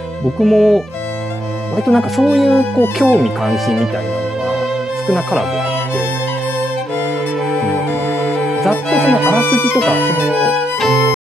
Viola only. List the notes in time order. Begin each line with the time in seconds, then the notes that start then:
Already playing: C5
1.92 B4
2.91 C5
3.41 D5
3.90 C5
5.39 E5
5.88 C5
6.88 A4
7.87 A4
8.85 B4
9.82 B4
10.80 A4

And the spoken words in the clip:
僕も割となんかそういうこう興味関心みたいなのは少なからずあって、そのうん、ざっとそのあらすじとか、その